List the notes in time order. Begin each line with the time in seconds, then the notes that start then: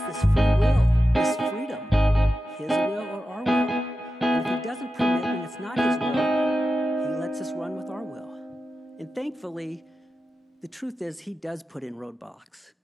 0.23 G#1
0.36 G#1 C4 D#4 G#4
0.62 C4 D#4 G#4
0.76 A#1
1.15 C4 D#4 G#4
1.39 C4 D#4 G#4
1.92 G#1 C4 D#4 G#4
2.15 C4 D#4 G#4
2.69 C4 D#4 G#4
3.46 B3 E4 G#4
3.68 B3 E4 G#4
4.21 B3 E4 G#4
4.45 B3 E4 G#4
4.99 B3 E4 G#4
5.23 B3 E4 G#4
5.76 B3 E4 G#4
6.01 B3 E4 G#4
6.14 C4 D#4
6.19 G#4